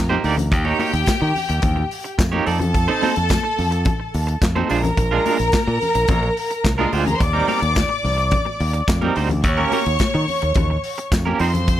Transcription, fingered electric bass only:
0, 0, Header, 1, 2, 480
1, 0, Start_track
1, 0, Key_signature, -3, "major"
1, 0, Tempo, 558140
1, 445, Time_signature, 4, 2, 24, 8
1, 10144, End_track
2, 0, Start_track
2, 0, Title_t, "Fingered electric bass"
2, 0, Program_c, 0, 33
2, 0, Note_on_c, 0, 41, 83
2, 138, Note_off_c, 0, 41, 0
2, 208, Note_on_c, 0, 38, 83
2, 446, Note_off_c, 0, 38, 0
2, 446, Note_on_c, 0, 39, 114
2, 617, Note_off_c, 0, 39, 0
2, 804, Note_on_c, 0, 39, 85
2, 890, Note_off_c, 0, 39, 0
2, 1046, Note_on_c, 0, 51, 100
2, 1131, Note_off_c, 0, 51, 0
2, 1286, Note_on_c, 0, 39, 96
2, 1370, Note_off_c, 0, 39, 0
2, 1404, Note_on_c, 0, 39, 100
2, 1575, Note_off_c, 0, 39, 0
2, 1882, Note_on_c, 0, 41, 103
2, 2053, Note_off_c, 0, 41, 0
2, 2124, Note_on_c, 0, 41, 110
2, 2466, Note_off_c, 0, 41, 0
2, 2727, Note_on_c, 0, 41, 78
2, 2896, Note_off_c, 0, 41, 0
2, 3085, Note_on_c, 0, 41, 83
2, 3340, Note_off_c, 0, 41, 0
2, 3564, Note_on_c, 0, 39, 95
2, 3734, Note_off_c, 0, 39, 0
2, 3799, Note_on_c, 0, 41, 90
2, 3970, Note_off_c, 0, 41, 0
2, 4046, Note_on_c, 0, 34, 102
2, 4215, Note_off_c, 0, 34, 0
2, 4279, Note_on_c, 0, 34, 93
2, 4450, Note_off_c, 0, 34, 0
2, 4641, Note_on_c, 0, 34, 89
2, 4725, Note_off_c, 0, 34, 0
2, 4880, Note_on_c, 0, 46, 102
2, 4965, Note_off_c, 0, 46, 0
2, 5118, Note_on_c, 0, 34, 99
2, 5204, Note_off_c, 0, 34, 0
2, 5235, Note_on_c, 0, 34, 101
2, 5407, Note_off_c, 0, 34, 0
2, 5718, Note_on_c, 0, 36, 82
2, 5889, Note_off_c, 0, 36, 0
2, 5959, Note_on_c, 0, 38, 91
2, 6130, Note_off_c, 0, 38, 0
2, 6198, Note_on_c, 0, 39, 90
2, 6369, Note_off_c, 0, 39, 0
2, 6556, Note_on_c, 0, 39, 95
2, 6728, Note_off_c, 0, 39, 0
2, 6919, Note_on_c, 0, 36, 96
2, 7176, Note_off_c, 0, 36, 0
2, 7399, Note_on_c, 0, 39, 93
2, 7571, Note_off_c, 0, 39, 0
2, 7639, Note_on_c, 0, 41, 92
2, 7811, Note_off_c, 0, 41, 0
2, 7884, Note_on_c, 0, 38, 91
2, 8118, Note_off_c, 0, 38, 0
2, 8118, Note_on_c, 0, 39, 113
2, 8290, Note_off_c, 0, 39, 0
2, 8484, Note_on_c, 0, 39, 86
2, 8568, Note_off_c, 0, 39, 0
2, 8725, Note_on_c, 0, 51, 113
2, 8809, Note_off_c, 0, 51, 0
2, 8966, Note_on_c, 0, 39, 86
2, 9050, Note_off_c, 0, 39, 0
2, 9080, Note_on_c, 0, 39, 101
2, 9253, Note_off_c, 0, 39, 0
2, 9562, Note_on_c, 0, 41, 93
2, 9734, Note_off_c, 0, 41, 0
2, 9805, Note_on_c, 0, 41, 103
2, 10144, Note_off_c, 0, 41, 0
2, 10144, End_track
0, 0, End_of_file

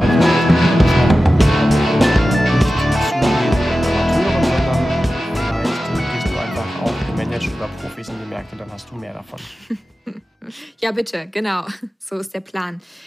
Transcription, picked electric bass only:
0, 0, Header, 1, 2, 480
1, 0, Start_track
1, 0, Tempo, 607287
1, 1107, Time_signature, 4, 2, 24, 8
1, 10230, End_track
2, 0, Start_track
2, 0, Title_t, "Picked electric bass"
2, 0, Program_c, 0, 34
2, 36, Note_on_c, 0, 40, 82
2, 237, Note_off_c, 0, 40, 0
2, 391, Note_on_c, 0, 40, 80
2, 492, Note_off_c, 0, 40, 0
2, 632, Note_on_c, 0, 28, 87
2, 834, Note_off_c, 0, 28, 0
2, 865, Note_on_c, 0, 28, 73
2, 974, Note_off_c, 0, 28, 0
2, 991, Note_on_c, 0, 26, 76
2, 1097, Note_off_c, 0, 26, 0
2, 1111, Note_on_c, 0, 26, 85
2, 1211, Note_off_c, 0, 26, 0
2, 1344, Note_on_c, 0, 38, 85
2, 1447, Note_off_c, 0, 38, 0
2, 1582, Note_on_c, 0, 33, 78
2, 1787, Note_off_c, 0, 33, 0
2, 1819, Note_on_c, 0, 35, 94
2, 2126, Note_off_c, 0, 35, 0
2, 2184, Note_on_c, 0, 26, 86
2, 2387, Note_off_c, 0, 26, 0
2, 2543, Note_on_c, 0, 38, 86
2, 2645, Note_off_c, 0, 38, 0
2, 2783, Note_on_c, 0, 28, 88
2, 3292, Note_off_c, 0, 28, 0
2, 3378, Note_on_c, 0, 28, 80
2, 3685, Note_off_c, 0, 28, 0
2, 3739, Note_on_c, 0, 28, 78
2, 3842, Note_off_c, 0, 28, 0
2, 3860, Note_on_c, 0, 28, 82
2, 4064, Note_off_c, 0, 28, 0
2, 4220, Note_on_c, 0, 32, 77
2, 4425, Note_off_c, 0, 32, 0
2, 4698, Note_on_c, 0, 37, 76
2, 4801, Note_off_c, 0, 37, 0
2, 4945, Note_on_c, 0, 30, 85
2, 5045, Note_off_c, 0, 30, 0
2, 5182, Note_on_c, 0, 42, 93
2, 5284, Note_off_c, 0, 42, 0
2, 5422, Note_on_c, 0, 37, 87
2, 5626, Note_off_c, 0, 37, 0
2, 5666, Note_on_c, 0, 40, 80
2, 5970, Note_off_c, 0, 40, 0
2, 6023, Note_on_c, 0, 30, 73
2, 6227, Note_off_c, 0, 30, 0
2, 6385, Note_on_c, 0, 35, 80
2, 6486, Note_off_c, 0, 35, 0
2, 6621, Note_on_c, 0, 28, 83
2, 7131, Note_off_c, 0, 28, 0
2, 7222, Note_on_c, 0, 28, 83
2, 7529, Note_off_c, 0, 28, 0
2, 7580, Note_on_c, 0, 28, 70
2, 7684, Note_off_c, 0, 28, 0
2, 7697, Note_on_c, 0, 28, 77
2, 7904, Note_off_c, 0, 28, 0
2, 8062, Note_on_c, 0, 32, 68
2, 8267, Note_off_c, 0, 32, 0
2, 8543, Note_on_c, 0, 37, 73
2, 8646, Note_off_c, 0, 37, 0
2, 10230, End_track
0, 0, End_of_file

